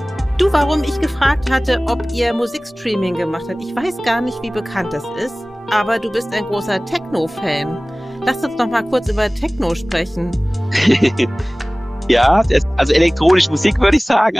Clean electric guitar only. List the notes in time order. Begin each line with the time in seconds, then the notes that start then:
Already playing: A4
0.61 G4
1.46 G4
1.67 E4
2.30 D5
2.94 C5
3.15 A#4
3.99 A4
4.84 A4
5.04 A#4
5.68 C5
6.32 A#4
6.53 A4
7.37 G4
8.22 G4
8.43 E4